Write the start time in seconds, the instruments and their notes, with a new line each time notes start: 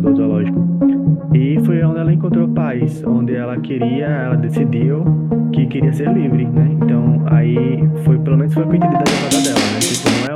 0.06 synth pluck C#4
0.31 synth pluck F3
0.56 synth pluck F3
0.81 synth pluck C#4
1.06 synth pluck D#3
1.31 synth pluck D#3
1.56 synth pluck A#3
1.81 synth pluck D#3
2.06 synth pluck D#3
2.31 synth pluck A#3
2.56 synth pluck D#3
2.81 synth pluck D#3
3.06 synth pluck A#3
3.31 synth pluck D#3
3.56 synth pluck D#3
3.81 synth pluck A#3
4.06 synth pluck D#3
4.31 synth pluck D#3
4.56 synth pluck A#3
4.81 synth pluck D#3
5.06 synth pluck D#3
5.31 synth pluck A#3
5.56 synth pluck D#3
5.81 synth pluck D#3
6.06 synth pluck A#3
6.31 synth pluck D#3
6.56 synth pluck D#3
6.81 synth pluck A#3
7.06 synth pluck D#3
7.31 synth pluck D#3
7.56 synth pluck A#3
7.81 synth pluck D#3
8.06 synth pluck D#3
8.31 synth pluck D#3
8.56 synth pluck D#4
8.69 synth pluck F3
8.81 synth pluck F4
8.95 synth pluck F4
9.06 synth pluck F3, kick, snare, closed hi-hat, shaker
9.31 synth pluck C#4, open hi-hat, shaker
9.44 closed hi-hat, shaker
9.56 synth pluck F3, kick, snare, closed hi-hat, shaker
9.81 synth pluck F3, open hi-hat, shaker
9.94 closed hi-hat, shaker
10.06 synth pluck C#4, kick, snare, closed hi-hat, shaker